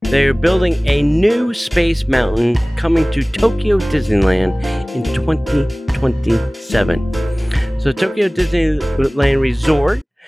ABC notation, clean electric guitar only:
X:1
M:4/4
L:1/8
Q:"Swing 16ths" 1/4=72
K:F
V:1 name="Clean electric guitar"
z [EAc] z [EAc] z [EAc] z [EAc] | z [DFc] z [DFc] z [EBc] z [EBc] | z [EAc] z [EAc] z [EAc] z [EAc] |]